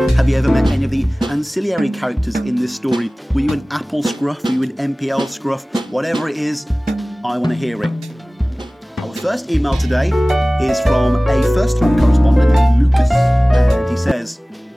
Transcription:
0.07 B1, hi-hat pedal, ride
0.47 A3 B3 D4 E4, ride
0.64 G1, snare
1.04 kick
1.21 snare, hi-hat pedal
1.78 high tom
2.17 kick
2.35 hi-hat pedal, high tom
2.91 snare
3.30 kick
3.48 floor tom, hi-hat pedal
4.05 snare
4.44 snare
4.62 hi-hat pedal
5.18 snare
5.74 snare, hi-hat pedal
6.13 snare
6.70 kick
6.87 hi-hat pedal, high tom
7.44 mid tom
7.83 mid tom
8.02 hi-hat pedal
8.40 kick
8.58 snare
8.97 floor tom
9.15 snare, hi-hat pedal
9.54 kick
9.72 D2, kick, crash
10.11 F#4 A4
10.29 D5 F#5, closed hi-hat
10.67 C#5 E5, muted upright bass stroke, open hi-hat
10.85 A1 B4 D5, open hi-hat
11.26 A4 C#5
11.42 F#4 B4, closed hi-hat
11.81 F3 A#3 D4 D#4, open hi-hat
11.99 C2, open hi-hat
12.36 A4 C5
12.54 F5 A5, closed hi-hat
12.94 D#5 G5, open hi-hat
13.10 B1 F5, open hi-hat
13.15 C#5
13.50 B4 D#5, snare
13.68 F2 A4 C#5, closed hi-hat
14.08 F3 A3

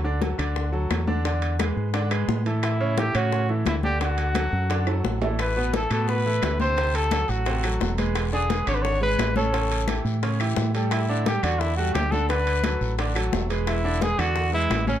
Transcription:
Already playing: D2
0.04 D3 D4 D5, high conga
0.21 F#3 F#4 A4, high bongo, high conga, high timbale
0.38 D2 D3 D4 D5, high conga, high timbale, claves
0.56 high bongo, high conga
0.72 F#3 F#4 A4, high conga
0.90 E2, high bongo, low bongo, high conga, high timbale, claves
1.07 D3 D4 D5, high conga
1.25 D3 D4 D5, high bongo, high conga, high timbale
1.42 high bongo, high conga, high timbale
1.59 G#3 G#4 B4, high bongo, high conga, high timbale, claves
1.76 G#2, high conga
1.94 D3 D4 D5, high bongo, high conga, high timbale
2.11 G#3 G#4 B4, high bongo, high conga, high timbale, claves
2.28 A2, high bongo, low bongo, high conga
2.46 E3 E4 A4, high bongo, high timbale
2.63 E4, high bongo, high conga, high timbale, claves
2.80 C#3 C#4 C#5, high conga
2.97 E3 E4 G4 A4, high bongo, high conga, high timbale
3.15 A2 C#3 C#4 F#4 C#5, high conga, high timbale, claves
3.32 high bongo, high conga
3.49 E3 E4 A4, high conga
3.66 D2 E4, high bongo, low bongo, high conga, high timbale, claves
3.83 D3 D4 G4 D5, high conga
4.01 D3 D4 F#4 D5, high bongo, high conga, high timbale
4.18 high bongo, high conga, high timbale
4.35 F#3 F#4 A4, high bongo, high conga, high timbale, claves
4.53 F#2, high conga
4.70 D3 D4 D5, high bongo, high conga, high timbale
4.87 F#3 F#4 A4, high bongo, high conga, high timbale, claves
5.04 A1, high bongo, low bongo, high conga
5.22 E3 E4 A4, high bongo, low timbale
5.39 B4, high bongo, high conga, high timbale, long guiro, claves
5.56 B2 B3 B4, high conga
5.73 E3 E4 A4, high bongo, high conga, high timbale, short guiro
5.90 A2 B2 B3 A4 B4, high conga, high timbale, short guiro, claves
6.08 B4, high bongo, high conga, long guiro
6.25 E3 E4 A4, high conga
6.42 D2, high bongo, low bongo, high conga, high timbale, low timbale, short guiro, claves
6.60 C3 C4 C5, high conga, short guiro
6.77 C3 C4 C5, high bongo, high conga, high timbale, long guiro
6.94 A4, high bongo, high conga, high timbale
7.11 F#3 F#4 A4, high bongo, high conga, high timbale, short guiro, claves
7.28 A1 F#4, high conga, short guiro
7.46 C3 C4 C5, high bongo, high conga, high timbale, long guiro
7.63 F#3 F#4 A4, high bongo, high conga, high timbale, claves
7.80 E1, high bongo, low bongo, high conga, short guiro
7.98 G#3 G#4 B4, high bongo, high conga, high timbale, short guiro
8.15 high bongo, high conga, high timbale, long guiro, claves
8.32 D3 D4 G#4 D5, high conga
8.49 G#3 G#4 B4, high bongo, high conga, high timbale, short guiro
8.67 G#1 D3 D4 C#5 D5, high conga, high timbale, short guiro, claves
8.75 B4
8.82 C#5, high bongo, high conga, long guiro
9.01 G#3 G#4 B4, high conga
9.18 A1, high bongo, low bongo, high conga, high timbale, low timbale, short guiro, claves
9.36 C#3 C#4 A4 C#5, high conga, short guiro
9.52 C#3 C#4 C#5, high bongo, high conga, high timbale, long guiro
9.71 high bongo, high conga, high timbale
9.87 E3 E4 G4, high bongo, high conga, high timbale, short guiro, claves
10.05 A2, high conga, short guiro
10.22 C#3 C#4 C#5, high bongo, high conga, high timbale, long guiro
10.40 E3 E4 G4, high bongo, high conga, high timbale, claves
10.56 A2, high bongo, low bongo, high conga, short guiro
10.74 G3 G4 A4, high bongo, high timbale, short guiro
10.91 E4, high bongo, high conga, high timbale, long guiro, claves
11.09 D3 D4 D5, high conga
11.26 G3 G4 A4, high bongo, high conga, high timbale, short guiro
11.43 E2 D3 D4 F#4 D5, high conga, high timbale, short guiro, claves
11.59 E4, high bongo, high conga, long guiro
11.77 G3 F#4 G4 A4, high conga
11.94 D2 G4, high bongo, low bongo, high conga, high timbale, low timbale, short guiro, claves
12.11 D3 D4 A4 D5, high conga, short guiro
12.29 D3 D4 B4 D5, high bongo, high conga, high timbale, long guiro
12.47 high bongo, high conga, high timbale
12.64 F#3 F#4 A4, high bongo, high conga, high timbale, short guiro, claves
12.81 A1, high conga, short guiro
12.98 D3 D4 D5, high bongo, high conga, high timbale, long guiro
13.15 F#3 F#4 A4, high bongo, high conga, high timbale, claves
13.33 E1, high bongo, low bongo, high conga, low timbale, short guiro
13.50 G#3 G#4 B4, high bongo, high timbale, short guiro
13.67 E4, high bongo, high conga, high timbale, long guiro, claves
13.84 D3 D4 D5, high conga
14.01 G#3 G#4 B4, high bongo, high conga, high timbale, short guiro
14.18 E2 D3 D4 F#4 D5, high conga, high timbale, short guiro, claves
14.36 high bongo, high conga, long guiro
14.53 G#3 E4 G#4 B4, high conga
14.70 A1, high bongo, low bongo, high conga, high timbale, short guiro, claves
14.87 C#3 C#4 C#5, high conga, short guiro

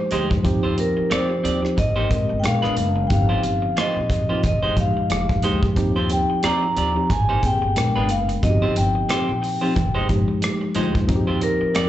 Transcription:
Already playing: F3 G#3 D#4 G4
0.11 D2 F3 G#3 D#4 G4 C5, closed hi-hat, high conga
0.30 muted clean electric guitar stroke, kick
0.43 D#2 F3 C4 D#4 G4, muted clean electric guitar stroke, kick, closed hi-hat, muted conga
0.63 C4 F4 G4 C5
0.77 A#4, muted clean electric guitar stroke, closed hi-hat, muted conga
0.97 muted clean electric guitar stroke, muted upright bass stroke
1.10 F2 C4 F4 G4 C5 D5, cross-stick, closed hi-hat, high conga
1.30 muted clean electric guitar stroke
1.44 D#2 C4 F4 G4 D5, closed hi-hat
1.62 F3 C4 D#4 G4, muted clean electric guitar stroke, cross-stick
1.77 G#1 D#5, muted clean electric guitar stroke, kick, closed hi-hat, muted conga
1.96 A#3 D#4 G4 C5
2.10 G#3 C4 G4 A#4, muted clean electric guitar stroke, kick, closed hi-hat, muted conga
2.29 G1, muted clean electric guitar stroke
2.40 G#3 B3 G5, muted clean electric guitar stroke, high conga
2.44 A#1 D4 A#4 F5, cross-stick, closed hi-hat
2.62 G#1 G#3 D4 F4 B4, cross-stick
2.76 F#1, closed hi-hat, high conga
2.96 muted clean electric guitar stroke
3.07 G1 F3 C4 D#4 G4 G5, muted clean electric guitar stroke, kick, closed hi-hat, muted conga
3.13 F5
3.29 A#3 F4 G4 C5
3.43 G1, muted clean electric guitar stroke, closed hi-hat, muted conga
3.62 muted clean electric guitar stroke
3.77 A#3 F4 G4 C5 D#5, muted upright bass stroke, cross-stick, closed hi-hat, high conga
3.96 A#1
4.10 muted clean electric guitar stroke, kick, closed hi-hat
4.29 F3 A#3 C4 D#4 F4 G4 C5
4.43 F1 D#5, muted clean electric guitar stroke, kick, closed hi-hat, muted conga, low conga
4.63 G#3 D#4 G4 C5
4.76 G1 F3 G#3 D#4 G4 F5, muted clean electric guitar stroke, kick, closed hi-hat, muted conga
4.97 muted clean electric guitar stroke
5.10 F1, cross-stick, closed hi-hat, high conga
5.29 muted clean electric guitar stroke, kick
5.42 D2 F3 G#3 D#4 G4 C5, closed hi-hat, high conga
5.63 muted clean electric guitar stroke, kick
5.76 D#2 F3 C4 D#4 G4, muted clean electric guitar stroke, kick, closed hi-hat, muted conga
5.96 C4 F4 G4 C5
6.10 G5, muted clean electric guitar stroke, closed hi-hat
6.30 muted clean electric guitar stroke, muted upright bass stroke
6.43 F2 C4 F4 G4 D5 A#5, cross-stick, closed hi-hat, high conga
6.63 muted clean electric guitar stroke
6.77 D#2 C4 F4 G4 D5, closed hi-hat
6.95 F3 C4 D#4 G4, muted clean electric guitar stroke
7.10 G#1 G#5, muted clean electric guitar stroke, kick, closed hi-hat, muted conga
7.29 A#3 D#4 G4 C5
7.42 A#3 C4 G4 G#4 G5, muted clean electric guitar stroke, kick, closed hi-hat, muted conga
7.62 G1, muted clean electric guitar stroke
7.76 A#1 G#3 B3 D4 A#4, muted clean electric guitar stroke, cross-stick, closed hi-hat, high conga
7.96 G#1 G#3 D4 F4 B4
8.09 F#1 F5, muted clean electric guitar stroke, closed hi-hat, high conga
8.29 muted clean electric guitar stroke, closed hi-hat
8.42 G1 F3 C4 D#4 F#4 D#5, muted clean electric guitar stroke, kick, closed hi-hat, muted conga
8.50 G4
8.62 C4 F4 G4 C5
8.76 G1 G5, muted clean electric guitar stroke, closed hi-hat
8.95 muted clean electric guitar stroke
9.09 C4 F4 G4 C5, muted upright bass stroke, cross-stick, closed hi-hat, high conga
9.29 A#1
9.42 muted clean electric guitar stroke, open hi-hat
9.61 F3 C4 D#4 F4 G4 C5
9.75 F1, muted clean electric guitar stroke, kick, closed hi-hat, muted conga, low conga
9.95 G#3 D#4 G4 C5
10.09 G1 F3 G#3 D#4 G4, kick, closed hi-hat, muted conga
10.28 muted clean electric guitar stroke
10.42 cross-stick, closed hi-hat, high conga
10.61 muted clean electric guitar stroke
10.75 D2 F3 G#3 D#4 F4 G4 C5, closed hi-hat, high conga
10.95 muted clean electric guitar stroke, kick
11.08 D#2 F3 C4 D#4 F#4, muted clean electric guitar stroke, kick, closed hi-hat, muted conga
11.16 G4
11.27 C4 F4 G4 C5
11.41 A#4, muted clean electric guitar stroke, closed hi-hat
11.61 muted clean electric guitar stroke, muted upright bass stroke
11.74 F2 C4 F4 G4 D5, cross-stick, closed hi-hat, high conga

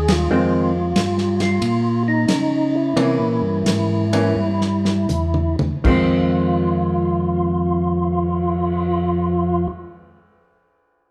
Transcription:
Already playing: D#2 G#4
0.08 F4, snare, ride
0.30 F2 D#3 G#3 C4
0.96 G2, snare, hi-hat pedal, ride
1.18 snare
1.40 F4, snare, ride
1.61 A#2, ride
2.08 D#4
2.28 C#3, snare, hi-hat pedal, ride
2.75 E4
2.96 C3 E3 A#3 C#4, ride
3.19 A#2
3.42 G2
3.65 G#2, snare, hi-hat pedal, ride
4.13 E3 A#3 C#4, ride
4.36 G2
4.61 snare
4.85 snare
5.09 E2, hi-hat pedal, high tom
5.34 high tom
5.59 E2, high tom
5.84 F2 D#3 G#3 C4 F4, kick, crash
6.36 cymbal swell

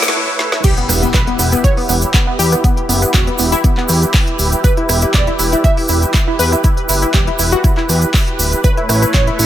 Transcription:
Already playing: A3 E4 B4 C#5 E6, riser
0.02 snare, closed hi-hat, shaker
0.08 snare
0.39 snare
0.52 snare
0.64 E4 G4 B4, kick, closed hi-hat, crash, impact, shaker
0.77 B3, closed hi-hat
0.89 E1 B3, cross-stick, open hi-hat, shaker
1.02 B3, closed hi-hat, shaker
1.14 E1 B4, kick, clap, closed hi-hat, shaker
1.27 B3, closed hi-hat
1.39 E1 B3, open hi-hat, shaker
1.52 B3, closed hi-hat, shaker
1.64 C#5, kick, closed hi-hat, shaker
1.77 B3, open hi-hat
1.89 E1 B3, open hi-hat, shaker
2.02 closed hi-hat, shaker
2.14 B3, kick, clap, closed hi-hat, shaker
2.27 B3
2.39 E2 G4, open hi-hat, shaker
2.52 B3, cross-stick, closed hi-hat, shaker
2.64 B3, kick, closed hi-hat, shaker
2.77 closed hi-hat
2.89 F#1 B3, open hi-hat, shaker
3.02 B3, closed hi-hat, shaker
3.14 E1 F#4, kick, clap, closed hi-hat, shaker
3.27 B3, closed hi-hat
3.38 E1 B3, open hi-hat, shaker
3.52 E4, closed hi-hat, shaker
3.64 B3, kick, closed hi-hat, shaker
3.77 B3, clap
3.88 E2, cross-stick, open hi-hat, shaker
4.02 closed hi-hat, shaker
4.13 kick, clap, open hi-hat, shaker
4.27 closed hi-hat
4.39 D1, open hi-hat, shaker
4.52 closed hi-hat, shaker
4.64 B4, kick, closed hi-hat, shaker
4.77 E4, closed hi-hat
4.89 E1 E4, cross-stick, open hi-hat, shaker
5.02 E4, closed hi-hat, shaker
5.14 E1 D5, kick, clap, closed hi-hat, shaker
5.27 E4, closed hi-hat
5.39 E1 E4, open hi-hat, shaker
5.52 E4, closed hi-hat, shaker
5.64 E5, kick, closed hi-hat, shaker
5.77 E4, open hi-hat
5.88 E1 E4, open hi-hat, shaker
6.02 closed hi-hat, shaker
6.14 E4, kick, clap, closed hi-hat, shaker
6.27 E4
6.39 E2 B4, open hi-hat, shaker
6.52 E4, cross-stick, closed hi-hat, shaker
6.64 E4, kick, closed hi-hat, shaker
6.77 closed hi-hat
6.89 F#1 E4, open hi-hat, shaker
7.02 E4, closed hi-hat, shaker
7.14 E1 G4, kick, clap, closed hi-hat, shaker
7.27 E4, closed hi-hat
7.39 E1 E4, open hi-hat, shaker
7.52 F#4, closed hi-hat, shaker
7.64 E4, kick, closed hi-hat, shaker
7.77 E4, clap
7.89 E2, cross-stick, open hi-hat, shaker
8.02 closed hi-hat, shaker
8.14 kick, clap, open hi-hat, shaker
8.27 closed hi-hat
8.39 D1, open hi-hat, shaker
8.52 closed hi-hat, shaker
8.64 A3 E4 B4 C#5, kick, closed hi-hat, shaker
8.77 E4, closed hi-hat
8.89 A1 E4, cross-stick, open hi-hat, shaker
9.02 E4, closed hi-hat, shaker
9.14 A1 C#5, kick, clap, closed hi-hat, shaker
9.27 E4, closed hi-hat
9.39 A1 E4, open hi-hat, shaker

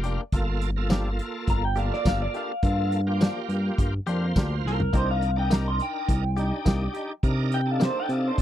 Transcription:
Already playing: F1 A#3 F4 G4
0.04 A#3 D4 G4, closed hi-hat
0.32 G1 A#3 F4 A4, kick, closed hi-hat
0.62 closed hi-hat
0.76 A#3 F4 A4
0.90 F3 A#3 D4 G4, snare, closed hi-hat, tambourine
1.19 closed hi-hat
1.47 G1 A#5, kick, closed hi-hat
1.65 G5
1.76 A#3 D4 F4 G4 A4 F5, closed hi-hat
1.93 D5, snare
2.05 G1 F3 A#3 D4 G4 F5, kick, snare, closed hi-hat, tambourine
2.22 D5
2.34 A#3 D4 G4 F5, closed hi-hat
2.63 G2 A#3 F4 A4, kick, closed hi-hat
2.92 closed hi-hat
3.07 A#3 F4 G4
3.21 F3 A#3 D4 G4, snare, closed hi-hat, tambourine
3.49 G2, closed hi-hat
3.78 G1, kick, closed hi-hat
4.06 F2 A#3 D4 F4 G4 C5, closed hi-hat
4.36 D2 F3 A#3 D4 G4, kick, snare, closed hi-hat, tambourine
4.64 C2 A#4, snare
4.80 floor tom
4.93 C2 A#3 D4 D#4 G4 A#4 C5, kick, closed hi-hat
5.11 F5
5.22 closed hi-hat
5.36 D4 D#4 A#4 G5
5.51 A#3 D#4 G4 A#5, snare, closed hi-hat, tambourine
5.68 C6
5.80 G5, closed hi-hat
6.09 C2, kick, closed hi-hat
6.37 D4 D#4 G4, closed hi-hat
6.65 C2 A#3 D#4 G4, kick, snare, closed hi-hat, tambourine
6.94 D#4 G4, closed hi-hat
7.23 C3 D4 D#4 A#4, kick, closed hi-hat
7.52 G5, closed hi-hat
7.66 D4 D#4 A4
7.71 F5
7.80 A#3 D#4 G4, snare, closed hi-hat, tambourine
7.84 C5
8.00 G5
8.09 C3 F5, closed hi-hat
8.28 C5
8.38 C2, kick, closed hi-hat

